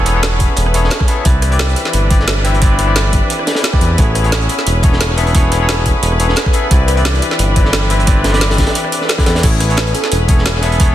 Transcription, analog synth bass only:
0.00 0.48 E1 medium
0.57 0.90 E1 medium
1.26 1.75 C2 loud
1.94 3.21 G1 medium
3.81 3.97 E2 loud
3.98 4.48 A1 loud
4.66 5.93 E1 medium
6.03 6.36 E1 loud
6.71 7.21 C2 loud
7.39 8.66 G1 medium
9.27 9.42 E2 loud
9.44 9.94 A1 loud
10.12 10.95 E1 medium

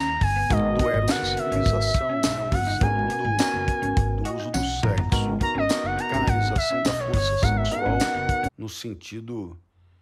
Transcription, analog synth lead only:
0.00 0.24 A#5 loud
0.23 0.53 G#5 loud
0.52 0.80 D#5 loud
0.81 1.12 D#5 medium
1.10 1.40 F#5 loud
1.39 2.55 E5 loud
2.54 2.82 F#5 medium
2.83 4.51 G#5 loud
5.43 5.55 A#5 loud
5.58 5.87 D#5 medium
5.86 5.99 F#5 medium
6.00 6.30 A#5 loud
6.28 6.57 F#5 loud
6.57 6.87 E5 loud
6.86 7.01 D#5 loud
7.00 7.13 C#5 medium
7.14 7.44 C#5 medium
7.42 7.58 F#5 loud
7.57 7.71 E5 medium
7.72 8.49 F#5 loud

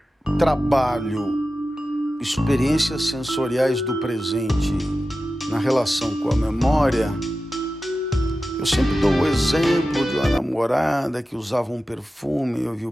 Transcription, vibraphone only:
0.26 0.67 D4 medium
0.87 1.07 E4 soft
1.17 1.57 D4 medium
1.77 2.18 D4 medium
2.37 2.58 C#4 medium
2.68 3.08 E4 soft
3.29 3.49 E4 medium
3.59 3.79 F#4 medium
3.89 4.09 E4 medium
4.20 4.40 E4 medium
4.50 4.90 D4 medium
5.11 5.31 E4 medium
5.41 5.81 D4 medium
6.01 6.41 D4 medium
6.62 6.82 C#4 medium
6.92 7.32 E4 medium
7.52 7.72 E4 medium
7.82 8.02 F#4 medium
8.12 8.32 E4 medium
8.42 8.62 E4 medium
8.72 9.12 D4 medium
9.33 9.53 E4 medium
9.63 10.03 D4 medium
10.24 10.38 D4 medium

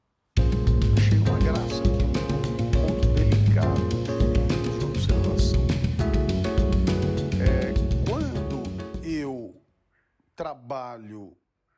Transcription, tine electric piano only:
0.38 0.97 A#3 medium
0.38 0.97 C#4 medium
0.38 0.97 F4 medium
0.38 0.98 G#4 medium
0.38 0.98 C5 medium
1.25 1.56 A#3 medium
1.25 1.56 C#4 medium
1.25 1.56 F4 medium
1.25 1.56 G#4 medium
1.25 1.56 C5 medium
1.70 2.01 A#3 medium
1.70 2.00 C#4 medium
1.70 2.00 F4 medium
1.70 2.01 G#4 medium
1.70 2.01 C#5 medium
2.15 2.55 A#3 medium
2.15 2.55 C#4 medium
2.15 2.55 F4 medium
2.15 2.55 G#4 medium
2.15 2.55 C5 medium
2.74 3.34 A#3 medium
2.74 3.34 C#4 medium
2.74 3.34 F4 medium
2.74 3.34 G#4 medium
2.74 3.34 C#5 medium
3.63 3.93 A#3 medium
3.63 3.92 C#4 medium
3.63 3.92 F4 medium
3.63 3.92 G#4 medium
3.63 3.93 C5 medium
4.08 4.37 A#3 medium
4.08 4.37 C#4 medium
4.08 4.37 F4 medium
4.08 4.38 G#4 medium
4.08 4.38 C#5 medium
4.50 4.91 A#3 medium
4.50 4.91 C#4 medium
4.50 4.91 F4 medium
4.50 4.91 G#4 medium
4.50 4.91 C5 medium
5.10 5.70 A3 medium
5.10 5.70 E4 medium
5.10 5.70 F#4 medium
5.10 5.70 G#4 medium
5.10 5.70 C#5 medium
6.00 6.29 A3 medium
6.00 6.29 E4 medium
6.00 6.29 F#4 medium
6.00 6.30 G#4 medium
6.00 6.30 E5 medium
6.45 6.74 A3 medium
6.45 6.74 E4 medium
6.45 6.74 F#4 medium
6.45 6.74 G#4 medium
6.45 6.74 C#5 medium
6.87 7.27 A3 medium
6.87 7.27 E4 medium
6.87 7.28 F#4 medium
6.87 7.28 G#4 medium
6.87 7.28 B4 medium
7.47 8.06 A3 medium
7.47 8.07 E4 medium
7.47 8.07 F#4 medium
7.47 8.06 G#4 medium
7.47 8.07 C#5 medium
8.35 8.65 A3 medium
8.35 8.65 E4 medium
8.35 8.65 F#4 medium
8.35 8.65 G#4 medium
8.35 8.65 C#5 medium
8.79 9.09 A3 medium
8.79 9.09 E4 medium
8.79 9.09 F#4 medium
8.79 9.09 G#4 medium
8.79 9.09 C#5 medium
9.23 9.63 A3 medium
9.23 9.63 E4 medium
9.23 9.63 F#4 medium
9.23 9.63 G#4 medium
9.23 9.63 E5 medium
9.23 9.51 G#5 medium
9.54 9.81 C#5 medium

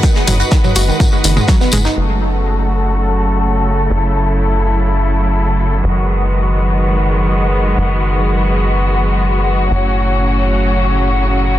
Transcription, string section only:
0.00 1.93 G#3 medium
0.00 1.93 D#4 medium
0.00 1.93 F#4 medium
0.00 1.93 B4 medium
0.00 1.93 F#5 medium
1.97 5.80 C#3 medium
1.97 9.67 F#3 medium
1.97 5.80 A3 medium
1.97 3.88 F#4 medium
1.97 5.80 A4 medium
3.90 5.82 E4 medium
5.84 9.67 D#3 medium
5.84 9.67 G#3 medium
5.84 9.67 B3 medium
5.84 11.58 F#4 medium
9.71 11.58 A2 medium
9.71 11.58 C#3 medium
9.71 11.58 F#3 medium
9.71 11.58 C#4 medium

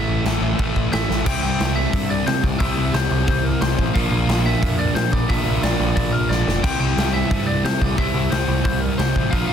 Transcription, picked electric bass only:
0.08 0.19 A1 medium
0.24 0.36 A1 medium
0.41 0.52 A1 medium
0.59 0.70 A1 medium
0.76 0.87 A1 medium
0.93 1.04 A1 medium
1.10 1.21 A1 medium
1.26 1.39 C2 loud
1.43 1.56 C2 medium
1.60 1.85 C2 medium
1.93 2.19 G2 medium
2.27 2.40 C3 medium
2.43 2.56 C2 medium
2.60 2.73 C2 loud
2.78 2.90 C2 medium
2.94 3.07 C2 loud
3.11 3.24 C2 medium
3.28 3.53 C2 loud
3.62 3.74 C2 medium
3.79 3.91 A1 medium
3.95 4.08 A#1 loud
4.11 4.24 A#1 loud
4.28 4.54 A#1 loud
4.63 4.88 F2 medium
4.95 5.08 A#2 medium
5.13 5.25 A#1 medium
5.30 5.42 A#1 loud
5.46 5.59 A#1 medium
5.62 5.75 A#1 loud
5.80 5.92 A#1 medium
5.97 6.22 A#1 medium
6.30 6.43 A#1 medium
6.46 6.59 F1 medium
6.64 6.76 C2 loud
6.79 6.92 C2 medium
6.96 7.22 C2 loud
7.31 7.56 G2 medium
7.64 7.77 C3 loud
7.81 7.94 C2 medium
7.98 8.11 C2 loud
8.14 8.27 C2 loud
8.32 8.44 C2 loud
8.48 8.61 C2 medium
8.65 8.91 C2 loud
8.99 9.12 C2 loud
9.16 9.28 A1 medium
9.32 9.45 A#1 medium
9.49 9.53 A#1 medium

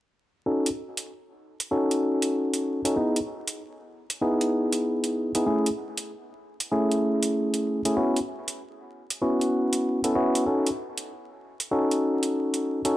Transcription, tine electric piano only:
0.46 0.68 C#4 medium
0.46 0.68 D#4 medium
0.46 0.68 F#4 medium
0.46 0.68 A4 medium
1.71 2.80 C#4 medium
1.71 2.80 D#4 medium
1.71 2.80 F#4 medium
1.71 2.80 A4 medium
2.85 2.95 C#4 medium
2.85 2.95 D#4 medium
2.85 2.95 F#4 medium
2.85 2.95 A4 medium
2.96 3.18 B3 medium
2.96 3.18 D#4 medium
2.96 3.18 E4 medium
2.96 3.18 G#4 medium
4.21 5.30 B3 medium
4.21 5.30 D#4 medium
4.21 5.30 E4 medium
4.21 5.30 G#4 medium
5.35 5.45 B3 medium
5.35 5.45 D#4 medium
5.35 5.45 E4 medium
5.35 5.45 G#4 medium
5.46 5.68 A3 medium
5.46 5.68 C#4 medium
5.46 5.68 E4 medium
5.46 5.68 G#4 medium
6.72 7.80 A3 medium
6.72 7.80 C#4 medium
6.72 7.80 E4 medium
6.72 7.80 G#4 medium
7.85 7.95 A3 medium
7.85 7.95 C#4 medium
7.85 7.95 E4 medium
7.85 7.95 G#4 medium
7.96 8.18 B3 medium
7.96 8.18 C#4 medium
7.96 8.18 E4 medium
7.96 8.18 F#4 medium
9.22 10.00 B3 medium
9.22 10.00 C#4 medium
9.22 10.00 E4 medium
9.22 10.00 F#4 medium
10.04 10.14 B3 medium
10.04 10.14 C#4 medium
10.04 10.14 E4 medium
10.04 10.14 A4 medium
10.15 10.44 B3 medium
10.15 10.44 C#4 medium
10.15 10.44 E4 medium
10.15 10.44 F#4 medium
10.46 10.68 C#4 medium
10.46 10.68 D#4 medium
10.46 10.68 F#4 medium
10.46 10.68 A4 medium
11.71 12.80 C#4 medium
11.71 12.80 D#4 medium
11.71 12.80 F#4 medium
11.71 12.80 A4 medium
12.85 12.95 C#4 medium
12.85 12.95 D#4 medium
12.85 12.95 F#4 medium
12.85 12.95 A4 medium

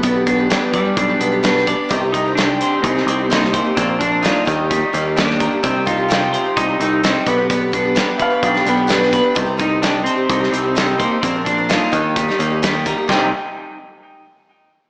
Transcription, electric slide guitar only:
0.03 0.47 B3 medium
0.72 1.62 G3 loud
2.12 2.35 D#4 loud
2.35 2.82 D4 medium
2.82 3.32 C4 medium
3.32 3.49 A#3 medium
3.52 3.77 A#3 medium
3.75 4.00 C4 medium
3.99 4.21 D4 medium
4.22 4.89 D#4 medium
5.17 5.63 D4 medium
5.63 5.85 C4 medium
5.87 6.53 F4 loud
6.56 6.79 D#4 medium
6.80 7.04 D#4 medium
7.04 7.27 C4 medium
7.27 7.49 B3 medium
7.50 8.39 B3 medium
9.59 9.83 D#4 medium
9.82 10.04 D4 loud
10.04 10.94 C4 loud
10.98 11.20 A#3 medium
11.22 11.46 C4 medium
11.45 11.69 D4 medium
11.69 12.35 D#4 medium
13.10 13.31 D#4 medium

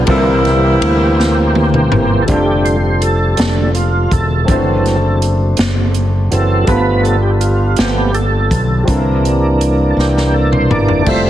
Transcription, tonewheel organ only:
0.07 2.24 E3 medium
0.07 2.24 A#3 medium
0.07 2.24 C4 medium
0.07 2.24 G4 medium
2.22 2.29 A4 medium
2.28 2.77 D3 soft
2.28 2.77 G3 soft
2.28 2.78 A3 medium
2.28 2.67 G4 medium
2.65 3.03 C5 medium
3.02 3.77 A4 medium
3.36 3.70 D3 soft
3.36 3.70 G3 soft
3.36 3.71 A3 soft
3.75 4.13 F4 medium
4.13 5.18 A4 medium
4.47 4.96 E3 medium
4.47 4.96 F#3 soft
4.47 4.97 C4 medium
6.31 6.65 E3 soft
6.31 6.64 F#3 soft
6.31 6.65 C4 soft
6.31 6.70 A4 medium
6.67 7.16 F3 medium
6.67 7.17 A3 soft
6.67 7.17 B3 medium
6.67 7.06 B4 loud
7.03 7.21 A4 medium
7.22 7.31 G4 medium
7.40 7.79 F4 medium
7.79 8.12 F3 soft
7.79 8.12 A3 soft
7.79 8.12 B3 medium
7.79 8.16 G4 medium
8.14 8.84 A4 medium
8.88 11.03 E3 soft
8.88 11.03 A#3 soft
8.88 11.04 D4 medium
9.91 9.98 A4 medium
9.99 10.36 G4 medium
10.34 10.53 A4 medium
10.52 10.71 C5 medium
10.72 11.09 D5 medium
11.07 11.30 G3 medium
11.07 11.30 A3 soft
11.07 11.30 C5 loud
11.07 11.30 E5 medium

